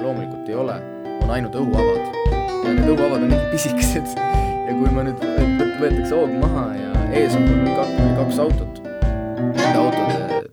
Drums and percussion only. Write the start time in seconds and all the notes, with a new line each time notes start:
1.21 kick
1.74 kick
2.26 kick
2.78 kick
3.30 kick
3.82 kick
4.34 kick
4.86 kick
5.38 kick
5.90 kick
6.43 kick
6.94 kick
7.47 kick
7.98 kick
8.50 kick
9.02 kick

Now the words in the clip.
loomulikult ei ole, on ainult õhuavad. Ja need õhuavad on ka nii pisikesed. Ja kui ma nüüd, et võt-, võetakse hoog maha ja ees on mul veel kak-, oli kaks autot. Nende autode